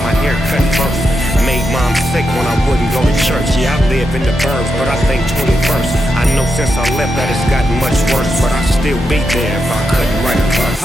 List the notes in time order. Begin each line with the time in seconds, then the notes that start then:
Already playing: G1 E2 B2 E3 E5
0.26 E2 B2 E3, crash
0.55 B1 E5, snare, crash
0.86 E2 B2 E3, crash
1.17 B1 E2 B2 E3, crash
1.34 kick
1.49 crash
1.77 E1 E2 B2 G5, kick, crash
1.81 E3
2.10 crash
2.40 G1, crash
2.70 E2 B2 E3, kick, crash
3.01 A1 E5, snare, crash
3.31 B2 E3, crash
3.36 E2
3.62 B1 E2 B2 D5, crash
3.66 E3
3.78 kick
3.94 crash
4.22 E1 E2 D5, kick, crash
4.26 B2 E3
4.53 E5, crash
4.85 G1, crash
5.16 E2 B2 E3, crash
5.46 B1 E5, snare, crash
5.75 E2 B2 E3, crash
6.05 B1 E2 B2 E3, crash
6.23 kick
6.38 crash
6.65 E1 E2 B2, kick, crash
6.69 E3 G5
6.99 crash
7.29 G1, crash
7.58 E2 B2 E3, kick, crash
7.89 A1 E5, snare, crash
8.19 E2 B2 E3, crash
8.49 B1 E2 B2 E3, crash
8.66 kick
8.81 crash
9.10 E1 E2 B2 E3 D5, kick, crash
9.41 E5, snare, crash
9.73 G1, crash
10.01 E2 B2 E3 E5, crash
10.33 B1, snare, crash
10.62 E2 B2 E3, crash